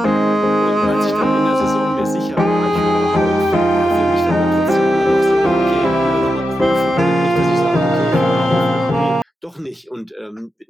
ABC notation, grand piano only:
X:1
M:6/8
L:1/8
Q:3/8=52
K:Fm
V:1 name="Grand piano" clef=bass
[E,A,C] [E,A,C] [E,A,C] [E,A,C] [E,A,C] [E,A,C] | [F,A,E] [F,A,E] [F,A,E] [F,A,E] [A,E] [F,A,E] | [=E,G,C] [E,G,C] [E,G,C] [E,G,C] [G,C] [E,G,C] | [D,F,B,] [D,F,B,] [D,F,B,] [D,F,B,] [D,F,B,] [D,F,B,] |]